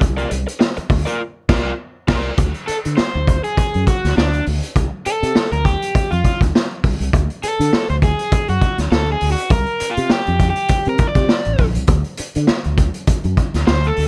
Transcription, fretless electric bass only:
0.02 0.24 C2 loud
0.31 0.43 C2 loud
0.77 muted fretless electric bass stroke soft
0.90 1.02 D2 medium
1.49 1.70 C2 loud
2.08 2.29 C2 loud
2.38 2.51 D2 loud
2.69 muted fretless electric bass stroke soft
2.85 2.95 D3 medium
2.98 muted fretless electric bass stroke soft
3.15 3.37 D2 medium
3.58 muted fretless electric bass stroke soft
3.75 3.84 F#2 medium
4.04 4.14 D2 medium
4.17 4.39 D2 loud
4.47 4.59 D2 medium
4.76 4.88 C2 loud
5.06 muted fretless electric bass stroke soft
5.22 5.32 C3 medium
5.35 muted fretless electric bass stroke soft
5.52 5.74 D2 medium
5.95 muted fretless electric bass stroke soft
6.12 6.21 F2 medium
6.41 6.51 D2 medium
6.84 6.96 C2 medium
7.00 7.13 C2 medium
7.14 7.26 D2 loud
7.43 muted fretless electric bass stroke soft
7.59 7.69 D3 medium
7.73 muted fretless electric bass stroke soft
7.89 8.11 D2 medium
8.32 muted fretless electric bass stroke soft
8.49 8.58 F#2 medium
8.78 8.88 D2 medium
8.91 9.13 D2 loud
9.21 9.34 D2 medium
9.51 9.63 C2 loud
9.81 muted fretless electric bass stroke soft
9.97 10.07 C3 medium
10.10 muted fretless electric bass stroke soft
10.27 10.49 F2 medium
10.86 10.96 C3 medium
11.15 11.25 C3 medium
11.46 11.58 A1 medium
11.59 11.76 A#1 medium
11.76 11.86 C2 medium
11.88 12.01 D2 loud
12.19 muted fretless electric bass stroke medium
12.36 12.45 D3 medium
12.49 muted fretless electric bass stroke soft
12.65 12.87 D2 medium
13.08 muted fretless electric bass stroke soft
13.24 13.34 F#2 medium
13.54 13.64 D2 medium
13.68 13.90 D2 medium
13.97 14.08 D2 medium

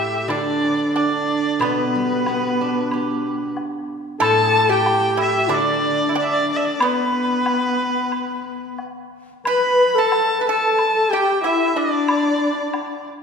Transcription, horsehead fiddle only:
0.00 0.32 G4 medium
0.31 0.96 D4 medium
0.97 1.64 D4 medium
1.62 3.57 B3 medium
4.21 4.71 A4 medium
4.70 5.51 G4 medium
5.50 6.14 D4 medium
6.15 6.81 D4 medium
6.79 8.78 B3 medium
9.47 9.96 B4 medium
9.95 10.44 A4 medium
10.45 11.11 A4 medium
11.10 11.43 G4 medium
11.42 11.77 E4 medium
11.76 13.06 D4 medium

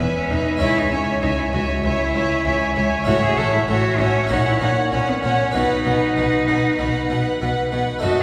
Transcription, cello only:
0.00 0.15 B3 medium
0.16 0.32 C#4 medium
0.30 0.61 D#4 medium
0.62 0.80 E4 medium
0.78 0.91 D#4 medium
0.92 1.00 C#4 medium
1.22 1.28 D#4 medium
1.39 1.45 E4 medium
1.54 1.62 F#4 medium
1.85 3.05 E4 medium
3.07 3.14 F#4 medium
3.23 3.39 G#4 medium
3.38 3.53 A4 medium
3.53 3.60 E4 medium
3.69 4.01 F#4 medium
4.00 4.32 C#4 medium
4.30 4.46 D#4 medium
4.47 4.61 E4 medium
4.61 4.69 D#4 medium
4.92 5.10 C#4 medium
5.09 5.23 B3 medium
5.24 5.56 C#4 medium
5.54 7.72 D#4 medium
8.03 8.22 F#4 medium

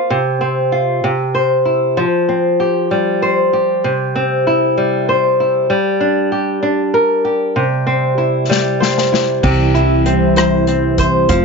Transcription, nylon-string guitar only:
0.00 0.10 A#3 medium
0.00 0.40 C4 medium
0.00 0.17 F4 soft
0.00 1.34 C5 medium
0.10 1.03 C3 medium
0.41 2.28 C4 soft
0.72 1.10 F4 soft
1.04 2.04 C3 medium
1.35 3.22 C5 soft
1.65 2.03 E4 soft
1.97 3.85 F3 medium
2.29 3.91 C4 soft
2.60 3.53 G4 soft
2.91 4.77 G3 medium
3.22 3.91 C5 soft
3.53 4.47 G4 soft
3.84 5.70 C3 medium
4.16 5.76 C4 soft
4.47 5.39 E4 soft
4.78 5.69 G3 medium
5.09 5.76 C5 medium
5.40 5.77 E4 soft
5.70 8.49 G3 medium
6.00 6.61 D4 soft
6.32 7.24 G4 soft
6.63 7.62 D4 medium
6.94 7.62 A#4 medium
7.25 8.17 G4 soft
7.56 9.42 C3 medium
7.87 10.06 C4 soft
8.18 9.12 E4 soft
8.49 9.49 G3 medium
8.80 10.36 C5 soft
9.12 9.49 E4 soft
9.43 11.29 C3 medium
9.74 11.35 E4 soft
10.06 10.68 C4 soft
10.37 10.99 C5 medium
10.68 11.36 C4 soft
10.99 11.36 C5 medium
11.29 11.45 F3 medium

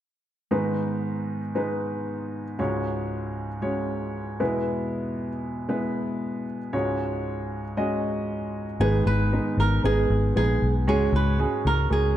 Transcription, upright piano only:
0.51 2.55 G#2 medium
0.51 2.55 D#3 medium
0.51 1.39 G#3 medium
0.51 1.39 B3 medium
0.51 1.39 D#4 medium
0.51 1.40 B4 medium
1.55 2.43 G#3 medium
1.55 2.43 B3 medium
1.55 2.43 D#4 medium
1.55 2.43 B4 medium
2.59 4.37 C#2 medium
2.59 4.36 G#2 medium
2.59 3.47 G#3 medium
2.59 3.47 C#4 medium
2.59 3.47 F#4 medium
2.59 3.47 C#5 medium
3.62 4.38 G#3 medium
3.62 4.40 C#4 medium
3.62 4.40 F#4 medium
3.62 4.40 C#5 medium
4.40 6.43 E2 soft
4.40 6.44 B2 medium
4.40 5.28 G#3 medium
4.40 5.28 B3 medium
4.40 5.28 E4 medium
4.40 5.28 B4 medium
5.68 6.57 G#3 medium
5.68 6.57 B3 medium
5.68 6.57 E4 medium
5.68 6.58 B4 medium
6.73 8.76 C#2 medium
6.73 8.77 G#2 medium
6.73 7.61 G#3 medium
6.73 7.61 C#4 medium
6.73 7.61 F#4 medium
6.73 7.61 C#5 medium
7.77 8.65 G#3 medium
7.77 8.65 C#4 medium
7.77 8.65 F#4 medium
7.77 8.65 D#5 medium
8.80 9.55 G#2 medium
8.80 9.54 D#3 medium
8.80 9.25 G#3 medium
8.80 9.25 B3 medium
8.80 9.25 D#4 medium
8.80 9.25 B4 medium
9.33 9.77 G#3 medium
9.33 9.77 B3 medium
9.33 9.77 D#4 medium
9.33 9.77 B4 medium
9.84 10.28 G#3 medium
9.84 10.28 B3 soft
9.84 10.28 D#4 medium
9.84 10.28 B4 medium
10.36 10.80 G#3 medium
10.36 10.80 B3 medium
10.36 10.80 D#4 medium
10.36 10.80 B4 medium
10.87 11.61 G#2 medium
10.87 11.32 G#3 medium
10.87 11.32 C#4 medium
10.87 11.32 F#4 medium
10.87 11.32 C#5 medium
11.39 11.83 G#3 medium
11.39 11.84 C#4 medium
11.39 11.84 F#4 medium
11.39 11.84 G#4 medium
11.90 12.16 G#3 medium
11.90 12.16 C#4 medium
11.90 12.16 F#4 medium
11.90 12.16 A#4 medium

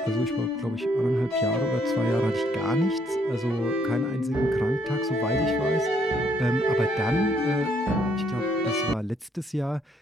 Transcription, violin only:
0.06 0.62 D5 medium
1.31 1.57 E5 loud
1.56 2.05 C5 loud
2.06 2.30 C5 loud
2.31 2.58 C5 medium
2.56 2.82 B4 medium
2.81 3.07 A4 medium
3.08 3.19 A4 medium
3.32 3.49 B4 medium
3.52 3.59 D5 medium
3.58 4.15 C5 medium
4.84 5.08 D5 medium
5.11 5.57 E5 loud
5.61 5.87 E5 medium
5.86 6.11 F#5 loud
6.61 6.88 E5 medium
6.86 7.35 G5 loud
7.36 7.60 G5 medium
7.63 7.86 A5 loud
8.39 8.62 C5 medium
8.64 8.94 D5 loud

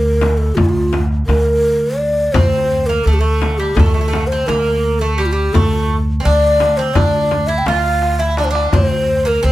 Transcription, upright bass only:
0.00 0.53 D2 medium
0.57 1.24 D2 medium
1.28 2.30 D2 medium
2.34 3.01 D2 medium
3.06 3.73 D2 medium
3.76 4.44 D2 medium
4.48 5.50 D2 medium
5.54 6.21 D2 medium
6.25 6.92 D2 medium
6.96 7.63 D2 medium
7.66 8.69 D2 medium
8.72 9.40 D2 medium
9.44 9.52 D2 medium

